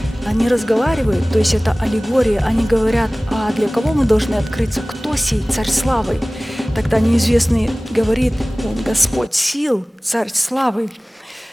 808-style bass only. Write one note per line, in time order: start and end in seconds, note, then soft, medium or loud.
0.00 0.30 E1 loud
0.31 0.39 E1 loud
0.94 1.03 E1 medium
1.13 1.75 E2 medium
1.76 1.84 E1 loud
2.22 2.48 E1 loud
2.49 2.57 E1 loud
2.58 3.21 E1 loud
3.22 3.30 E1 loud
3.85 3.94 B1 medium
3.95 4.03 A1 loud
4.04 4.39 B1 medium
4.67 4.75 E1 loud
5.12 5.39 E1 loud
5.40 5.48 E1 loud
5.49 6.11 E1 loud
6.13 6.21 E1 loud
6.76 6.85 G1 medium
6.95 7.57 E2 medium
7.58 7.66 E1 loud
8.03 8.29 E1 medium
8.31 8.39 E1 medium
8.40 9.02 E1 loud
9.04 9.12 E1 loud